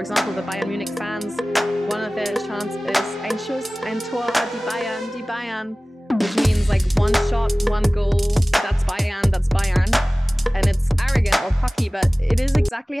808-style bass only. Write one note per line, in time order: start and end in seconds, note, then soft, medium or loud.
0.34 0.50 F1 medium
0.86 1.55 F1 loud
1.91 2.25 D#1 medium
2.26 2.95 F1 loud
3.65 4.34 F1 loud
6.45 7.13 F1 loud
7.14 7.51 F1 medium
7.49 7.83 D#1 loud
7.84 8.53 F1 loud
8.71 8.88 F1 medium
9.23 9.92 F1 loud
9.93 10.30 F1 medium
10.28 10.62 D#1 loud
10.63 11.32 F1 loud
11.50 11.67 F1 medium
12.03 12.69 F1 loud